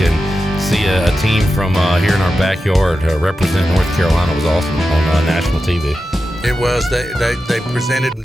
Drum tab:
CC |----------------|----------------|x---------------|
HH |x-x-x-x-x-x-x-x-|x-x-x-x-x-x-----|--x-x-x-x-x-x-x-|
TB |----x-------x---|----x-----------|----x-------x---|
SD |----o-------o---|----o-------o-oo|----o------oo---|
BD |o-----o-o-------|o-----o-o-------|o---o-o-o-------|